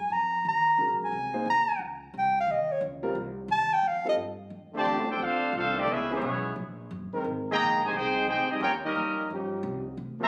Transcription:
0.00 0.14 G#5 loud
0.10 0.43 F2 medium
0.10 0.45 A#5 loud
0.45 0.77 D#2 loud
0.45 0.98 A#5 loud
0.78 0.90 C#2 loud
0.78 1.12 G#3 medium
0.78 1.12 C#4 medium
0.78 1.12 F#4 medium
0.78 1.13 A#4 medium
0.90 1.00 A#1 medium
1.00 1.11 F#1 medium
1.00 1.45 G#5 loud
1.12 1.45 C2 medium
1.33 1.45 A#3 medium
1.33 1.45 D#4 medium
1.33 1.45 G#4 medium
1.33 1.45 C5 medium
1.45 1.66 D#2 medium
1.50 1.80 A#5 loud
1.67 muted upright bass stroke soft
1.79 2.13 C#2 medium
2.14 2.46 C2 loud
2.18 2.37 G5 loud
2.40 2.52 F5 loud
2.47 2.80 D#2 loud
2.51 2.73 D#5 medium
2.72 2.83 C#5 loud
2.81 3.15 C#2 loud
3.03 3.15 G3 medium
3.03 3.14 C4 medium
3.03 3.15 F4 medium
3.03 3.14 A#4 loud
3.15 3.48 C2 medium
3.48 3.82 D#2 loud
3.48 3.75 A5 loud
3.74 3.89 G5 loud
3.82 4.16 F2 loud
3.87 4.08 F5 loud
4.05 4.16 G3 medium
4.05 4.17 C4 medium
4.05 4.17 F4 medium
4.05 4.17 A4 medium
4.09 4.15 D#5 loud
4.16 4.50 G2 loud
4.50 4.84 F2 medium
4.72 5.05 C3 medium
4.72 5.05 D3 loud
4.72 5.05 A3 medium
4.72 5.19 A3 medium
4.72 5.18 D4 loud
4.72 5.18 F4 loud
4.72 5.19 G4 loud
4.72 5.07 G4 loud
4.72 5.07 C5 loud
4.72 5.07 D5 loud
4.72 5.07 A5 loud
4.85 5.19 E2 loud
5.08 5.20 C4 medium
5.08 5.20 D4 medium
5.08 5.22 D4 medium
5.08 5.21 G4 medium
5.08 5.21 A4 medium
5.08 5.21 C5 medium
5.08 5.22 G5 loud
5.19 5.52 D2 loud
5.19 5.55 C4 medium
5.19 5.55 D4 medium
5.19 5.56 D4 medium
5.19 5.55 F4 medium
5.19 5.56 A4 medium
5.19 5.55 C5 medium
5.19 5.55 F5 loud
5.53 5.87 C2 loud
5.53 5.76 C4 medium
5.53 5.75 D4 medium
5.53 5.76 D4 medium
5.53 5.76 F4 medium
5.53 5.76 A4 medium
5.53 5.76 C5 medium
5.53 5.76 F5 loud
5.76 5.88 D3 medium
5.76 5.89 A3 medium
5.76 5.89 C4 medium
5.76 5.89 D4 medium
5.76 5.90 G4 medium
5.76 5.90 A4 medium
5.76 5.90 D5 medium
5.87 6.21 C#2 loud
5.87 6.08 G#3 medium
5.87 6.11 B3 medium
5.87 6.11 E4 medium
5.87 6.12 G#4 medium
5.92 6.12 C#4 medium
5.92 6.12 B4 medium
5.92 6.12 E5 loud
6.09 6.18 E3 loud
6.09 6.53 E3 medium
6.09 6.53 G#3 medium
6.09 6.19 B3 loud
6.09 6.18 C#4 medium
6.09 6.53 C#4 medium
6.09 6.19 G#4 loud
6.14 6.56 B3 medium
6.14 6.55 E4 medium
6.14 6.55 G#4 medium
6.14 6.55 C#5 medium
6.22 6.55 B1 loud
6.56 6.89 A#1 medium
6.91 7.11 F#1 medium
7.13 7.56 D#3 loud
7.13 7.57 G#3 medium
7.13 7.56 C4 medium
7.13 7.56 A#4 loud
7.13 muted upright bass stroke soft
7.24 7.57 G#1 medium
7.51 7.81 D#3 medium
7.51 7.81 G#3 loud
7.51 7.80 A#3 loud
7.51 7.81 G#4 loud
7.51 7.81 D#5 loud
7.51 7.81 G5 loud
7.51 7.81 A#5 loud
7.60 7.92 A#1 loud
7.84 7.94 C3 medium
7.84 7.94 D#3 medium
7.84 7.94 G#3 medium
7.84 7.94 D#4 medium
7.84 7.94 G4 medium
7.84 7.95 C5 medium
7.84 7.94 G#5 loud
7.92 8.25 C2 loud
7.92 8.26 D#4 medium
7.92 8.26 G5 loud
7.96 8.27 C4 medium
7.96 8.27 D#4 medium
7.96 8.26 G#4 medium
7.96 8.27 G#4 medium
7.96 8.26 C5 loud
8.27 8.47 D2 medium
8.27 8.49 C4 medium
8.27 8.48 D#4 medium
8.27 8.49 G4 medium
8.27 8.48 G#4 medium
8.27 8.48 C5 medium
8.27 8.48 G5 loud
8.31 8.49 D#4 medium
8.50 8.61 G3 medium
8.50 8.61 C4 medium
8.50 8.61 D#4 medium
8.50 8.61 G4 medium
8.50 8.61 G#4 medium
8.50 8.61 D#5 medium
8.50 muted upright bass stroke soft
8.61 8.94 D#2 medium
8.61 8.72 A#3 medium
8.61 8.72 C#4 medium
8.61 8.71 F4 medium
8.61 8.72 G4 medium
8.61 8.71 A#4 medium
8.61 8.71 C#5 medium
8.61 8.71 G5 loud
8.84 9.26 G3 medium
8.84 9.26 A#3 medium
8.84 9.27 C#4 medium
8.84 9.26 D#4 medium
8.84 9.27 G4 medium
8.84 9.27 A#4 medium
8.84 9.27 D#5 medium
8.95 9.28 F2 medium
9.30 9.62 G2 medium
9.30 9.82 F3 medium
9.30 9.81 C#4 medium
9.30 9.81 D#4 medium
9.30 9.81 G4 loud
9.63 9.96 C2 loud
9.97 10.27 D2 medium
10.19 10.27 C3 medium
10.19 10.27 F3 medium
10.19 10.27 A#3 medium
10.19 10.27 F4 medium
10.19 10.27 C5 medium
10.19 10.27 E5 loud
10.19 10.27 A#5 loud

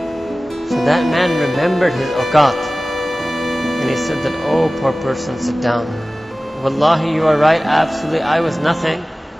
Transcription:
0.00 0.70 G#3 medium
0.00 0.70 B3 medium
0.00 0.29 E4 medium
0.00 0.70 G#4 medium
0.00 0.30 B4 medium
0.00 0.29 E5 medium
0.30 0.50 D4 medium
0.50 0.79 E4 soft
0.70 3.63 B3 medium
0.70 1.14 F4 medium
0.70 1.14 B4 medium
0.70 1.13 B4 loud
1.12 1.93 D4 medium
1.12 1.52 F4 medium
1.12 1.56 B4 medium
1.12 1.95 B4 medium
1.12 1.56 D5 loud
1.53 1.94 F4 medium
1.53 1.97 F4 medium
1.53 1.98 A4 medium
1.95 3.28 D4 medium
1.95 2.75 F4 medium
1.95 2.14 G#4 medium
1.95 2.35 B4 medium
1.95 2.16 B4 medium
2.15 2.35 B4 medium
2.15 2.36 D5 loud
2.35 3.19 B4 medium
2.35 5.38 B4 medium
2.35 5.39 D5 loud
2.76 3.28 F4 medium
3.19 4.04 E2 medium
3.19 3.63 E4 medium
3.62 4.14 A3 medium
3.62 4.14 B3 medium
3.62 4.51 E4 medium
4.05 5.96 E2 medium
4.50 5.96 G#3 medium
4.50 5.41 B3 soft
4.50 4.94 E4 medium
4.94 7.20 E4 medium
5.42 5.96 B3 medium
5.87 8.48 A2 medium
5.87 6.32 A4 medium
6.30 6.75 C5 medium
6.76 7.63 A3 soft
6.76 7.22 C5 medium
7.20 7.64 E4 soft
7.20 7.63 D5 medium
7.62 8.96 A3 soft
7.62 8.96 C4 soft
7.62 8.57 E4 medium
7.62 8.26 E5 medium
8.24 8.41 D5 medium
8.41 8.89 C5 medium
8.41 8.46 D5 medium
8.48 8.96 F3 medium
8.87 8.96 G4 medium

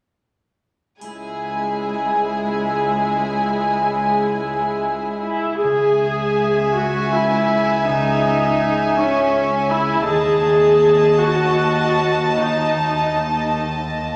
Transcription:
1.01 5.37 C#2 soft
1.01 5.18 G#3 soft
1.01 5.18 E4 soft
1.01 5.37 G#4 soft
1.01 5.37 G#5 soft
1.01 triangle soft
5.22 5.60 E4 soft
5.62 10.03 C#2 soft
5.62 7.87 C#3 soft
5.62 6.77 G#4 medium
5.62 10.03 E5 soft
5.62 10.03 G#5 soft
6.02 8.24 C#4 soft
6.39 7.50 G#4 soft
6.76 7.13 F#4 medium
6.76 8.97 E5 soft
7.12 7.87 E4 medium
7.12 9.33 G#5 soft
7.51 8.61 G#4 soft
7.87 10.10 C#3 soft
7.87 8.95 D#4 medium
8.25 10.11 C#4 soft
8.62 9.70 G#4 soft
8.97 9.70 C#4 medium
8.97 10.11 E5 soft
9.34 10.10 G#5 soft
9.70 10.07 E4 medium
9.70 10.10 G#4 soft
10.07 14.15 D#2 medium
10.07 12.36 D#3 medium
10.07 11.17 G#4 medium
10.07 14.15 D#5 soft
10.07 14.15 A5 medium
10.45 12.76 A3 soft
10.82 11.96 D#5 soft
11.19 12.37 F#4 medium
11.19 13.56 A4 soft
11.58 13.96 D#6 soft
11.97 13.16 D#5 soft
12.37 14.15 D#3 soft
12.37 13.58 D#4 medium
12.77 14.15 A3 soft
13.17 14.15 D#5 soft
13.57 14.15 A4 soft
13.98 14.15 D#6 soft

